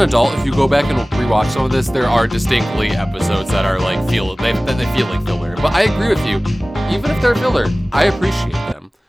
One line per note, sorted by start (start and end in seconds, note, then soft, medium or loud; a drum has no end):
0.00 0.18 A#1 medium
0.00 0.16 F3 medium
0.00 0.16 G#3 medium
0.00 0.16 C4 medium
0.00 0.16 D4 medium
0.08 kick medium
0.08 closed hi-hat soft
0.08 shekere medium
0.22 0.41 F3 medium
0.22 0.41 G#3 medium
0.22 0.42 D4 medium
0.22 0.42 F4 medium
0.22 snare medium
0.22 closed hi-hat soft
0.22 shekere medium
0.37 0.74 G#1 medium
0.37 kick medium
0.37 snare soft
0.37 shekere soft
0.52 0.72 F3 medium
0.52 0.83 F3 medium
0.52 0.83 G#3 medium
0.52 0.83 C4 medium
0.52 0.83 F4 medium
0.52 closed hi-hat medium
0.52 shekere medium
0.67 closed hi-hat soft
0.82 0.95 G#1 medium
0.82 1.02 D3 medium
0.82 1.01 F3 medium
0.82 1.01 G#3 medium
0.82 1.01 D4 medium
0.82 1.02 F4 medium
0.82 closed hi-hat medium
0.82 shekere soft
0.97 kick medium
0.97 closed hi-hat soft
0.97 shekere medium
1.11 1.36 G#1 loud
1.11 1.31 D#3 medium
1.11 1.32 G3 medium
1.11 1.50 G3 medium
1.11 1.31 G#3 medium
1.11 1.50 A#3 medium
1.11 1.31 C4 medium
1.11 1.50 C4 medium
1.11 1.50 D#4 medium
1.11 1.31 G4 medium
1.11 kick medium
1.11 closed hi-hat medium
1.11 shekere medium
1.27 closed hi-hat soft
1.41 1.61 D#3 medium
1.41 1.60 D#3 medium
1.41 1.61 G#3 medium
1.41 1.61 C4 medium
1.41 1.61 G4 medium
1.41 kick medium
1.41 closed hi-hat medium
1.41 shekere medium
1.56 1.82 G#1 medium
1.56 snare soft
1.56 closed hi-hat soft
1.56 shekere soft
1.71 1.91 F3 medium
1.71 closed hi-hat medium
1.71 shekere medium
1.86 2.24 G3 medium
1.86 2.24 A#3 medium
1.86 2.24 C4 medium
1.86 2.25 F4 medium
1.86 kick medium
2.01 2.26 G#1 medium
2.01 2.19 D#3 medium
2.01 2.19 G#3 medium
2.01 2.20 C4 medium
2.01 2.20 G4 medium
2.01 muted clean electric guitar stroke medium
2.01 open hi-hat medium
2.01 shekere soft
2.16 snare medium
2.16 closed hi-hat soft
2.30 2.56 G#1 medium
2.30 2.51 F3 medium
2.30 closed hi-hat medium
2.30 shekere medium
2.44 2.62 G#3 soft
2.44 2.61 C4 soft
2.44 2.61 G4 medium
2.44 kick medium
2.44 closed hi-hat soft
2.44 shekere medium
2.59 2.79 D#3 medium
2.59 2.90 G3 medium
2.59 2.80 G3 medium
2.59 2.90 A#3 medium
2.59 2.90 C4 medium
2.59 2.79 C4 medium
2.59 2.90 D#4 medium
2.59 2.80 G4 medium
2.59 snare medium
2.59 closed hi-hat soft
2.59 shekere medium
2.75 3.12 G1 medium
2.75 kick medium
2.75 shekere soft
2.89 3.10 F3 medium
2.89 3.04 G5 medium
2.89 closed hi-hat medium
2.89 shekere medium
3.05 3.19 F5 medium
3.18 3.33 F2 medium
3.18 3.38 D#3 medium
3.18 3.40 D#3 medium
3.18 3.49 G3 medium
3.18 3.38 G#3 medium
3.18 3.49 A#3 medium
3.18 3.49 C4 medium
3.18 3.39 C4 medium
3.18 3.50 D#4 medium
3.18 3.39 G4 medium
3.18 3.47 D5 medium
3.18 closed hi-hat soft
3.18 shekere soft
3.34 kick medium
3.34 closed hi-hat soft
3.34 shekere medium
3.49 3.74 A#1 medium
3.49 3.69 F3 medium
3.49 3.68 F3 medium
3.49 3.68 G#3 medium
3.49 3.68 D4 medium
3.49 3.68 F4 medium
3.49 kick medium
3.49 closed hi-hat medium
3.49 shekere medium
3.63 closed hi-hat soft
3.79 3.99 D3 medium
3.79 3.98 F3 medium
3.79 3.98 G#3 medium
3.79 3.98 D4 medium
3.79 3.98 F4 medium
3.79 kick medium
3.79 snare soft
3.79 closed hi-hat soft
3.79 shekere medium
3.94 4.19 A#1 medium
3.94 4.24 F3 medium
3.94 4.24 G#3 medium
3.94 4.24 C4 medium
3.94 4.24 D4 medium
3.94 closed hi-hat soft
3.94 shekere soft
4.08 4.29 F3 medium
4.08 closed hi-hat medium
4.08 shekere medium
4.23 kick medium
4.23 snare soft
4.38 4.64 A#1 medium
4.38 4.59 G3 medium
4.38 4.57 G#3 medium
4.38 4.58 D4 medium
4.38 4.58 F4 medium
4.38 muted clean electric guitar stroke medium
4.38 open hi-hat medium
4.38 shekere soft
4.53 4.91 F3 medium
4.53 4.91 G#3 medium
4.53 4.91 C4 medium
4.53 4.91 D4 medium
4.53 snare medium
4.53 closed hi-hat soft
4.68 4.93 A#1 medium
4.68 4.88 F3 medium
4.68 closed hi-hat medium
4.68 shekere medium
4.82 4.97 G#3 soft
4.82 4.99 D4 soft
4.82 4.99 F4 soft
4.82 kick medium
4.82 closed hi-hat soft
4.82 shekere medium
4.97 5.16 F3 medium
4.97 5.18 G3 medium
4.97 5.16 G#3 medium
4.97 5.17 F4 medium
4.97 snare medium
4.97 closed hi-hat soft
4.97 shekere medium
5.12 5.49 G#1 medium
5.12 kick medium
5.12 shekere soft
5.27 5.47 F3 medium
5.27 5.57 F3 medium
5.27 5.57 G#3 medium
5.27 5.58 C4 medium
5.27 5.58 F4 medium
5.27 closed hi-hat medium
5.27 shekere medium
5.42 closed hi-hat soft
5.57 5.70 G#1 medium
5.57 5.77 D3 medium
5.57 5.76 G#3 medium
5.57 5.76 D4 medium
5.57 5.77 F4 medium
5.57 muted clean electric guitar stroke medium
5.57 closed hi-hat medium
5.57 shekere soft
5.71 kick medium
5.71 closed hi-hat soft
5.71 shekere medium
5.85 6.11 G#1 medium
5.85 6.06 D#3 medium
5.85 6.07 G3 medium
5.85 6.24 G3 medium
5.85 6.24 A#3 medium
5.85 6.25 C4 medium
5.85 6.06 C4 medium
5.85 6.25 D#4 loud
5.85 6.06 G4 medium
5.85 muted clean electric guitar stroke medium
5.85 kick medium
5.85 closed hi-hat medium
5.85 shekere medium
6.01 closed hi-hat soft
6.16 6.36 D#3 medium
6.16 6.35 D#3 medium
6.16 6.35 G#3 medium
6.16 6.35 C4 medium
6.16 6.35 G4 medium
6.16 muted fingered electric bass stroke soft
6.16 kick medium
6.16 closed hi-hat medium
6.16 shekere medium
6.31 6.56 G#1 medium
6.31 closed hi-hat soft
6.31 shekere soft
6.45 6.66 F3 medium
6.45 closed hi-hat medium
6.45 shekere medium
6.61 6.99 G3 medium
6.61 6.99 A#3 medium
6.61 6.99 C4 medium
6.61 6.99 D#4 medium
6.61 kick medium
6.75 7.00 G#1 medium
6.75 6.94 D#3 medium
6.75 6.96 G#3 medium
6.75 6.94 G#3 medium
6.75 6.95 C4 medium
6.75 6.95 G4 medium
6.75 open hi-hat medium
6.75 shekere soft
6.91 snare medium
6.91 closed hi-hat soft
7.05 7.30 G#1 medium
7.05 7.21 D#3 medium
7.05 7.25 F3 medium
7.05 7.21 G#3 medium
7.05 7.20 C4 medium
7.05 7.22 G4 medium
7.05 snare soft
7.05 closed hi-hat medium
7.05 shekere medium
7.20 7.34 G#3 soft
7.20 7.35 C4 soft
7.20 kick medium
7.20 closed hi-hat soft
7.20 shekere medium
7.34 7.54 D#3 medium
7.34 7.64 G3 medium
7.34 7.55 G3 medium
7.34 7.54 G#3 medium
7.34 7.65 A#3 medium
7.34 7.65 C4 medium
7.34 7.54 C4 medium
7.34 7.65 D#4 medium
7.34 7.54 G4 medium
7.34 snare medium
7.34 closed hi-hat medium
7.34 shekere medium
7.49 7.87 G1 medium
7.49 kick medium
7.49 shekere soft
7.64 7.85 F3 medium
7.64 closed hi-hat medium
7.64 shekere medium
7.94 8.07 G#1 medium
7.94 8.14 D#3 medium
7.94 8.24 G3 medium
7.94 8.13 G#3 medium
7.94 8.24 A#3 medium
7.94 8.25 C4 medium
7.94 8.14 C4 medium
7.94 8.25 D#4 medium
7.94 8.14 G4 medium
7.94 snare soft
7.94 closed hi-hat soft
7.94 shekere soft
8.09 kick medium
8.09 closed hi-hat soft
8.09 shekere medium
8.23 8.48 A#1 medium
8.23 8.43 G#3 medium
8.23 8.43 D4 medium
8.23 8.43 F4 medium
8.23 muted clean electric guitar stroke medium
8.23 kick medium
8.23 closed hi-hat medium
8.23 shekere medium
8.38 closed hi-hat soft
8.52 8.72 G#3 medium
8.52 8.72 D4 medium
8.52 8.72 F4 medium
8.52 muted clean electric guitar stroke medium
8.52 kick medium
8.52 closed hi-hat soft
8.52 shekere medium
8.67 8.72 A#1 medium
8.67 8.72 F3 medium
8.67 8.72 G#3 medium
8.67 8.72 C4 medium
8.67 8.72 D4 medium
8.67 closed hi-hat soft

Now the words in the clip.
adult, if you go back and rewatch some of this, there are distinctly episodes that are like feel they that they feel like filler. But I agree with you. Even if they're filler, I appreciate them.